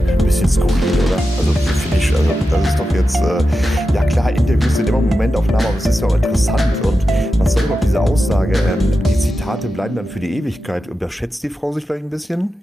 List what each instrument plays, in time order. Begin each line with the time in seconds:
Already playing: analog synth bass F1, ambient pad C3 F3 A3 F4 G4
0.08 synth pluck C5
0.19 tine electric piano F4 A4 C5, kick, closed hi-hat
0.44 analog synth bass F1, kick, closed hi-hat
0.57 tine electric piano F4 A4 C5
0.69 snare, closed hi-hat, tambourine
0.75 snare
0.82 tine electric piano F4 A4 C5, snare
0.87 snare
0.93 analog synth bass F1, snare, open hi-hat
1.00 snare
1.06 snare
1.12 snare
1.18 ambient pad D3 F3 A3 F4 A4, tine electric piano A3 D4 F4 D5, synth pluck F5, kick, closed hi-hat, crash, downlifter
1.43 analog synth bass D2, closed hi-hat
1.55 tine electric piano A3 D4 F4 D5, synth pluck D5, kick
1.67 snare, clap, closed hi-hat
1.92 analog synth bass D2, tine electric piano A3 D4 F4 D5, synth pluck D5, kick, closed hi-hat
2.16 closed hi-hat
2.29 tine electric piano A3 D4 F4 E5, synth pluck D5
2.41 analog synth bass D2, kick, closed hi-hat
2.54 synth pluck F5
2.65 synth pluck F5, snare, clap, closed hi-hat
2.78 tine electric piano A3 D4 F4 D5
2.90 analog synth bass C2, kick, closed hi-hat
3.14 tine electric piano A3 D4 F4 D5, ambient pad G4, synth pluck F5, closed hi-hat
3.39 analog synth bass D2, closed hi-hat
3.52 tine electric piano A3 D4 F4 D5, synth pluck D5, kick
3.63 snare, clap, closed hi-hat
3.77 synth pluck F5
3.88 analog synth bass D2, tine electric piano A3 D4 F4 E5, kick, closed hi-hat
4.02 synth pluck D5
4.13 kick, closed hi-hat
4.26 tine electric piano A3 D4 F4 D5
4.38 analog synth bass D2, kick, closed hi-hat
4.62 snare, clap, closed hi-hat
4.75 tine electric piano A3 D4 F4 D5
4.87 analog synth bass A1, ambient pad C3 G3 E4, tine electric piano A3 E4 G4 C5, closed hi-hat
5.11 synth pluck E5, kick, closed hi-hat
5.36 analog synth bass A1, closed hi-hat
5.49 tine electric piano A3 E4 G4 C5, synth pluck D5, kick
5.60 snare, clap, closed hi-hat, tambourine
5.85 analog synth bass A1, tine electric piano A3 E4 G4 C5, synth pluck D5, kick, closed hi-hat
6.10 closed hi-hat
6.23 tine electric piano A3 E4 G4 C5, synth pluck D5
6.34 analog synth bass A1, kick, closed hi-hat
6.48 synth pluck E5
6.58 synth pluck E5, snare, clap, closed hi-hat, tambourine
6.72 tine electric piano A3 E4 G4 C5
6.84 analog synth bass G1, ambient pad D4, kick, open hi-hat
7.08 tine electric piano A3 E4 G4 C5, synth pluck E5, closed hi-hat
7.33 analog synth bass A1, closed hi-hat
7.46 tine electric piano A3 E4 G4 C5, synth pluck D5, kick
7.57 snare, clap, closed hi-hat, tambourine
7.71 synth pluck E5
7.82 analog synth bass A1, tine electric piano A3 E4 G4 C5, kick, closed hi-hat
7.95 synth pluck D5
8.07 kick, closed hi-hat
8.20 tine electric piano A3 E4 G4 C5
8.31 analog synth bass A1, kick, closed hi-hat
8.55 snare, clap, closed hi-hat, tambourine
8.69 tine electric piano A3 E4 G4 C5
8.80 analog synth bass G1, open hi-hat
8.93 closed hi-hat
9.05 analog synth bass D2, tine electric piano A3 D4 F4 D5, synth pluck D5, kick, crash, tambourine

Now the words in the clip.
bisschen skurril, oder? Also finde ich, also das ist doch jetzt, äh, ja klar, Interviews sind immer Momentaufnahmen, aber es ist ja auch interessant. Und was soll überhaupt diese Aussage? Ähm, die Zitate bleiben dann für die Ewigkeit. Überschätzt die Frau sich vielleicht ein bisschen?